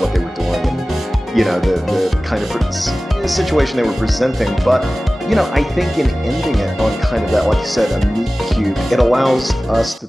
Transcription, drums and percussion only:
0.04 closed hi-hat medium
0.15 kick loud
0.15 closed hi-hat medium
0.40 open hi-hat loud
0.53 snare soft
0.53 closed hi-hat medium
0.64 kick medium
0.64 snare loud
0.64 closed hi-hat medium
0.78 closed hi-hat medium
0.89 open hi-hat loud
1.02 closed hi-hat medium
1.14 kick loud
1.14 closed hi-hat medium
1.27 closed hi-hat soft
1.39 open hi-hat loud
1.52 closed hi-hat medium
1.63 kick medium
1.63 snare loud
1.63 closed hi-hat medium
1.76 closed hi-hat medium
1.88 open hi-hat loud
2.01 open hi-hat medium
2.12 kick loud
2.12 closed hi-hat medium
2.37 open hi-hat loud
2.50 closed hi-hat medium
2.61 kick loud
2.61 snare loud
2.61 closed hi-hat medium
2.74 closed hi-hat soft
2.85 open hi-hat medium
2.98 closed hi-hat medium
3.10 kick loud
3.10 closed hi-hat medium
3.23 closed hi-hat medium
3.35 open hi-hat loud
3.48 closed hi-hat medium
3.60 kick loud
3.60 snare loud
3.60 closed hi-hat medium
3.74 closed hi-hat medium
3.84 open hi-hat loud
3.97 closed hi-hat medium
4.08 kick loud
4.08 closed hi-hat medium
4.34 open hi-hat loud
4.47 closed hi-hat medium
4.58 kick medium
4.58 snare loud
4.58 closed hi-hat medium
4.71 closed hi-hat medium
4.82 open hi-hat medium
4.96 closed hi-hat medium
5.07 kick loud
5.07 closed hi-hat medium
5.21 closed hi-hat soft
5.32 open hi-hat loud
5.45 closed hi-hat medium
5.56 kick loud
5.56 snare loud
5.56 closed hi-hat medium
5.70 closed hi-hat medium
5.81 open hi-hat loud
5.93 open hi-hat medium
6.05 kick loud
6.05 closed hi-hat medium
6.30 open hi-hat loud
6.43 closed hi-hat medium
6.54 kick medium
6.54 snare loud
6.54 closed hi-hat medium
6.67 closed hi-hat soft
6.79 open hi-hat loud
6.92 closed hi-hat medium
7.03 kick loud
7.03 closed hi-hat medium
7.17 closed hi-hat soft
7.27 open hi-hat loud
7.41 closed hi-hat medium
7.52 kick medium
7.52 snare loud
7.52 closed hi-hat medium
7.66 closed hi-hat medium
7.77 open hi-hat loud
7.91 closed hi-hat medium
8.01 kick loud
8.01 closed hi-hat medium
8.15 closed hi-hat medium
8.26 open hi-hat loud
8.40 snare soft
8.40 open hi-hat medium
8.51 kick loud
8.51 snare loud
8.51 closed hi-hat medium
8.64 closed hi-hat soft
8.76 open hi-hat loud
8.89 closed hi-hat medium
9.00 kick loud
9.00 closed hi-hat medium
9.14 closed hi-hat soft
9.25 open hi-hat medium
9.39 closed hi-hat medium
9.50 kick loud
9.50 snare loud
9.50 closed hi-hat medium
9.63 closed hi-hat medium
9.74 open hi-hat medium
9.88 open hi-hat medium

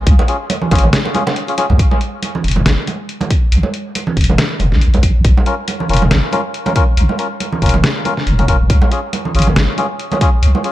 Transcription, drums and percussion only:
0.07 kick loud
0.07 closed hi-hat medium
0.19 muted conga medium
0.28 closed hi-hat medium
0.50 closed hi-hat medium
0.50 muted conga medium
0.50 high conga medium
0.62 low conga medium
0.71 kick loud
0.71 closed hi-hat soft
0.71 muted conga medium
0.75 closed hi-hat medium
0.78 closed hi-hat medium
0.84 high conga medium
0.84 low conga medium
0.93 snare loud
0.93 closed hi-hat medium
1.05 muted conga medium
1.15 closed hi-hat medium
1.15 high conga medium
1.27 snare soft
1.27 muted conga medium
1.36 closed hi-hat medium
1.48 closed hi-hat soft
1.58 closed hi-hat medium
1.58 muted conga medium
1.70 high conga medium
1.79 kick loud
1.79 closed hi-hat medium
1.91 high conga medium
2.01 closed hi-hat medium
2.22 closed hi-hat medium
2.22 high conga medium
2.35 low conga medium
2.44 closed hi-hat soft
2.48 closed hi-hat medium
2.51 closed hi-hat medium
2.56 high conga medium
2.56 low conga medium
2.66 snare loud
2.66 closed hi-hat medium
2.87 closed hi-hat medium
2.87 high conga medium
3.09 closed hi-hat medium
3.21 closed hi-hat soft
3.21 high conga medium
3.21 low conga medium
3.30 kick loud
3.30 closed hi-hat medium
3.52 closed hi-hat medium
3.63 high conga medium
3.74 closed hi-hat medium
3.95 closed hi-hat medium
3.95 high conga medium
4.07 low conga medium
4.17 kick medium
4.17 closed hi-hat soft
4.21 closed hi-hat medium
4.24 closed hi-hat medium
4.29 high conga medium
4.29 low conga medium
4.38 snare loud
4.38 closed hi-hat medium
4.59 closed hi-hat medium
4.59 high conga medium
4.72 snare soft
4.81 closed hi-hat medium
4.94 closed hi-hat soft
4.94 high conga loud
5.03 kick medium
5.03 closed hi-hat medium
5.25 kick loud
5.25 closed hi-hat medium
5.37 high conga loud
5.46 closed hi-hat medium
5.68 closed hi-hat medium
5.68 high conga medium
5.80 low conga medium
5.89 closed hi-hat soft
5.93 closed hi-hat medium
5.97 closed hi-hat medium
6.02 high conga loud
6.02 low conga medium
6.11 snare loud
6.11 closed hi-hat medium
6.33 closed hi-hat medium
6.33 high conga medium
6.54 closed hi-hat medium
6.66 closed hi-hat soft
6.66 high conga loud
6.66 low conga medium
6.76 kick loud
6.76 closed hi-hat medium
6.97 closed hi-hat medium
7.09 high conga medium
7.19 closed hi-hat medium
7.40 closed hi-hat medium
7.40 high conga medium
7.53 low conga medium
7.62 kick medium
7.62 closed hi-hat soft
7.66 closed hi-hat medium
7.69 closed hi-hat medium
7.74 high conga medium
7.74 low conga medium
7.84 snare loud
7.84 closed hi-hat medium
8.05 closed hi-hat medium
8.05 high conga medium
8.17 snare soft
8.27 closed hi-hat medium
8.39 closed hi-hat soft
8.39 high conga medium
8.48 kick medium
8.48 closed hi-hat medium
8.70 kick loud
8.70 closed hi-hat medium
8.82 high conga medium
8.92 closed hi-hat soft
9.13 closed hi-hat medium
9.13 high conga medium
9.25 low conga medium
9.35 closed hi-hat soft
9.39 closed hi-hat medium
9.42 closed hi-hat medium
9.47 high conga medium
9.47 low conga medium
9.56 snare loud
9.56 closed hi-hat medium
9.78 closed hi-hat soft
9.78 high conga medium
9.99 closed hi-hat soft
10.11 closed hi-hat soft
10.11 high conga medium
10.11 low conga medium
10.21 kick loud
10.21 closed hi-hat medium
10.43 closed hi-hat medium
10.55 high conga medium
10.64 closed hi-hat soft

